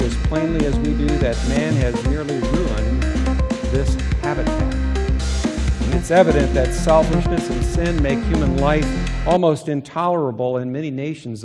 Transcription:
0.00 A#3, snare, ride
0.11 A#1, ride
0.25 kick
0.36 D#4, ride
0.48 F1 G#3
0.60 C#4, snare, ride
0.73 A#3, kick
0.84 A#1, ride
1.08 F4, ride
1.21 A#1 A#3, kick
1.32 open hi-hat
1.46 A#3
1.56 A#3, snare, ride
1.70 A#2, snare
1.81 kick, ride
1.94 A#4, snare
2.05 C2 C4, kick, ride
2.29 F4, ride
2.42 G1 C5, snare
2.54 snare, ride
2.66 snare
2.77 C2, ride
2.91 C4
3.02 D#4, ride
3.15 C2 C4, snare
3.26 C4, ride
3.39 C5, kick
3.50 snare, ride
3.63 C2, snare
3.75 kick, ride
3.87 C4, kick
3.98 C2, ride
4.12 kick
4.23 F4, ride
4.35 G1 D#4
4.47 D#4, snare, ride
4.60 C4, kick
4.71 C2, ride
4.95 G4, ride
5.08 C2 C4, kick
5.19 open hi-hat
5.44 D#4, snare, ride
5.57 C2, snare
5.68 kick, ride
5.80 snare
5.92 F1 F3, kick, ride
6.16 A#3, ride
6.29 C2 F4, snare
6.40 snare, ride
6.53 snare
6.65 F1, ride
6.78 F3
6.89 G#3, ride
7.02 F1 F3, snare
7.13 F3, ride
7.25 F4, kick
7.37 snare, ride
7.50 F1, snare
7.61 kick, ride
7.74 F3, kick
7.86 F1, ride
7.98 kick
8.09 A#3, ride
8.22 C2 G#3
8.34 G#3, snare, ride
8.46 F3, kick
8.58 F1, ride
8.82 C4, ride
8.95 F1 F3
9.07 ride
9.31 G#3, ride

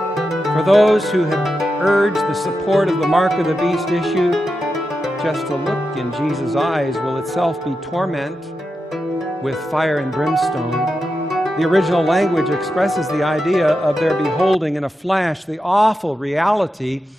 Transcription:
Already playing: F#3 A4
0.17 E3 G4
0.31 B4
0.44 D3 A4
0.73 F#3 B4
0.87 C5
1.03 G3 B4
1.31 D3 G4
1.45 E4
1.60 B3 D4
1.87 A3
2.15 G3 A4
2.44 F3
2.72 D#3 G#4
2.89 E4
3.03 F#4
3.30 E3 E4
3.44 C4
3.58 D4
3.73 F4
3.87 E4
4.03 G#4
4.17 F4
4.32 G#4
4.47 A3 F4
4.61 D4
4.75 E4
4.90 D4
5.04 C3 C4
5.19 D4
5.34 E4
5.50 F4
5.66 D3 G4
5.97 F4
6.13 D4
6.29 E3 E4
6.60 G#4
6.95 A2 A4
7.28 B2
7.61 C3
7.93 D3
8.26 E3
8.59 G3
8.91 E3 B3 E4
9.21 F#3
9.52 A3 B4
9.82 G3
9.97 G4
10.12 F#3 A4
10.26 F#4
10.42 E3 G4
10.57 E4
10.72 D#3 B3 F#4
10.87 D#4
11.01 E3 E4
11.30 F#3 F#4
11.45 G4
11.61 D#3 B4
11.76 A4
11.91 E3 B3 G4
12.06 F#4
12.21 E2 E4
12.37 F#4
12.52 G2 B3 G4
12.81 B2
12.96 B4
13.09 A2 D5
13.38 B2 E5
13.53 D5
13.68 A2 C5
13.96 G2 B4
14.10 G4
14.24 F#2 D4 A4
14.39 F#4

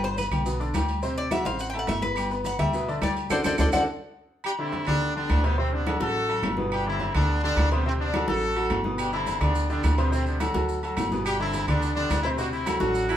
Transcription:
Already playing: G1
0.03 B3 B4 C5 B5, high conga, maracas
0.18 B4, high conga, low timbale, low agogo, maracas
0.31 B1 G3 G4 G5, high conga, low conga, low agogo, claves, maracas
0.45 B2 B3 B4, maracas
0.60 D3 D4 D5, high conga, maracas
0.74 D2 G3 G4 G5, high conga, low timbale, low agogo, claves, maracas
0.89 high conga, low agogo, maracas
1.03 C3 C4 C5, high conga, maracas
1.17 D5, high conga, maracas
1.31 F#3 F#4 E5 F#5, high conga, low timbale, low agogo, claves, maracas
1.45 A1 C4 C5 F5 C6, high conga, low agogo, maracas
1.59 F#5, maracas
1.70 G5, high conga, low agogo
1.74 A3 A4 A5, maracas
1.79 F#5
1.87 G1 E5, high conga, low timbale, low agogo, claves, maracas
2.02 B3 B4 B5, high conga, maracas
2.16 G3 G4 G5, low agogo, claves, maracas
2.30 B3 B4 B5, high conga, maracas
2.44 F#5, high conga, low timbale, low agogo, maracas
2.59 D2 G3 G4 E5 G5, high conga, low conga, low agogo, claves, maracas
2.73 B2 B3 B4, high conga, maracas
2.87 D3 D4 D5, high conga, maracas
3.01 D2 G3 G4 D5 G5, high conga, low timbale, low agogo, claves, maracas
3.16 high conga, low agogo, maracas
3.30 D2 D4 F#4 A4 C5 D5 F#5, high conga, high timbale, claves, maracas
3.44 D2 D4 F#4 A4 C5 D5 F#5, high conga, high timbale, claves, maracas
3.58 D2 D4 F#4 A4 C5 D5 F#5, high conga, high timbale, claves, maracas
3.72 D2 D4 F#4 A4 C5 D5 F#5, high conga, high timbale, claves, maracas
4.44 D4 G4, high conga, low agogo, claves
4.59 D3 C4 D4 E4 G4, high conga
4.72 high conga, low timbale, low agogo
4.87 D2 D3 B3 D4 G4, high conga, low conga, low agogo, claves
5.02 high conga
5.16 D3 B3 D4 G4, high conga
5.29 D2, high conga, low timbale, low agogo, claves
5.43 C3 G3 B3 C4 C5, high conga, low agogo
5.58 C3 A3 C4 C5, high conga
5.72 B3 D4, high conga
5.86 F#3 F#4 A4, high conga, low timbale, low agogo, claves
6.00 A1 F#3 F#4 A4, high conga, low agogo
6.15 high conga
6.29 F#3 F#4 A4, high conga, low agogo
6.43 G1, high conga, low timbale, low agogo, claves
6.57 B2 B3 B4, high conga
6.71 D4 G4, high conga, low agogo, claves
6.85 D3 C4 D4 E4 G4, high conga
7.00 high conga, low timbale, low agogo
7.14 D2 D3 B3 D4 G4, high conga, low conga, low agogo, claves
7.29 high conga
7.43 D3 B3 D4 G4, high conga
7.57 D2, high conga, low timbale, low agogo, claves
7.71 C3 G3 B3 C4 C5, high conga, low agogo
7.86 C3 A3 C4 C5, high conga
8.00 B3 D4, high conga
8.14 F#3 F#4 A4, high conga, low timbale, low agogo, claves
8.28 A1 F#3 F#4 A4, high conga, low agogo
8.42 high conga
8.56 F#3 F#4 A4, high conga, low agogo
8.70 G1, high conga, low timbale, low agogo, claves
8.84 B2 B3 B4, high conga
8.98 D4 G4, high conga, low agogo, claves, maracas
9.13 D3 C4 D4 E4 G4, high conga, maracas
9.27 high conga, low timbale, low agogo, maracas
9.40 D2 D3 B3 D4 G4, high conga, low conga, low agogo, claves, maracas
9.55 high conga, maracas
9.69 D3 B3 D4 G4, high conga, maracas
9.83 D2, high conga, low timbale, low agogo, claves, maracas
9.98 C3 G3 B3 C4 C5, high conga, low agogo, maracas
10.12 C3 A3 C4 C5, high conga, maracas
10.26 B3 D4, high conga, maracas
10.40 F#3 F#4 A4, high conga, low timbale, low agogo, claves, maracas
10.54 D2 F#3 F#4 A4, high conga, low agogo, maracas
10.69 high conga, maracas
10.83 F#3 F#4 A4, high conga, low agogo, maracas
10.97 G1, high conga, low timbale, low agogo, claves, maracas
11.12 B2 B3 B4, high conga, maracas
11.26 D4 G4, high conga, low agogo, claves, maracas
11.40 D3 C4 D4 E4 G4, high conga, maracas
11.53 high conga, low timbale, low agogo, maracas
11.67 D2 D3 B3 D4 G4, high conga, low conga, low agogo, claves, maracas
11.82 high conga, maracas
11.95 D3 B3 D4 G4, high conga, maracas
12.10 D2, high conga, low timbale, low agogo, claves, maracas
12.23 C3 C4 E4 C5, high conga, low agogo, maracas
12.37 C3 C4 D4 F#4 C5, high conga, maracas
12.52 C4 E4, high conga, maracas
12.66 F#3 F#4 A4, high conga, low timbale, low agogo, claves, maracas
12.80 A1 F#3 D4 F#4 A4, high conga, low agogo, maracas
12.95 high conga, maracas
13.09 F#3 E4 F#4 A4, high conga, low agogo, maracas

